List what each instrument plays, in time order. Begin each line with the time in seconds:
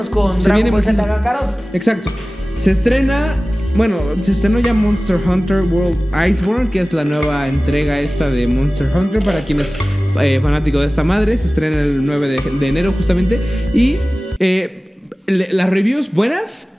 Already playing: ambient pad B3 E4 G4 D5
0.13 analog synth bass A1, ambient pad A3, kick
0.45 shaker
0.77 kick
1.09 analog synth bass C#2, ambient pad C#5, shaker
1.42 kick
1.74 shaker
2.06 kick, cross-stick
2.38 analog synth bass E1, shaker
2.56 analog synth bass A1
2.71 analog synth bass A1, kick
3.02 shaker
3.35 kick
3.67 analog synth bass C#2, shaker
3.99 kick
4.31 analog synth bass A1, shaker
4.64 kick, cross-stick
4.96 analog synth bass E1, shaker
5.28 analog synth bass G1, ambient pad B3, kick
5.61 shaker
5.89 ambient pad D5
5.93 kick
6.25 analog synth bass B1, shaker
6.58 kick
6.90 shaker
7.22 kick, cross-stick
7.54 analog synth bass D2, shaker
7.72 analog synth bass G1
7.87 analog synth bass G1, kick
8.19 shaker
8.51 kick
8.83 analog synth bass B1, shaker
9.16 kick
9.48 analog synth bass D1, shaker
9.80 analog synth bass G2, kick, cross-stick
10.13 shaker
10.45 analog synth bass A1, ambient pad A3, synth texture B4, kick
10.77 shaker
10.90 ambient pad C#5
11.09 kick
11.41 analog synth bass C#2, shaker
11.74 kick
12.06 shaker
12.38 kick, cross-stick
12.70 analog synth bass E1, shaker
12.88 analog synth bass A1
13.03 analog synth bass A1, kick
13.35 shaker
13.67 kick
13.99 analog synth bass C#2, shaker
14.32 kick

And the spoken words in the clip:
con se Dragon viene Ball Z Kakarot. Exacto. Se estrena. Bueno, se estrenó ya Monster Hunter World Iceborne, que es la nueva entrega esta de Monster Hunter para quien es eh, fanático de esta madre. Se estrena el 9 de, de enero justamente. Y eh, le- las reviews buenas.